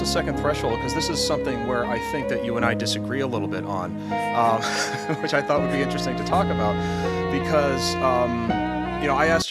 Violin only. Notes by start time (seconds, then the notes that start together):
Already playing: F4
0.33 G#4
0.70 A#4
1.10 B4
1.47 G#4
1.84 A#4
2.22 B4
4.11 A#4
4.47 G#4
5.55 F#4
5.94 F4
6.30 G#4
7.05 F#4
7.41 F4
8.50 D#4
8.85 F4
9.21 F#4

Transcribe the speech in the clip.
and second threshold because this is something where I think that you and I disagree a little bit on, um, which I thought would be interesting to talk about because. Um, you know, I asked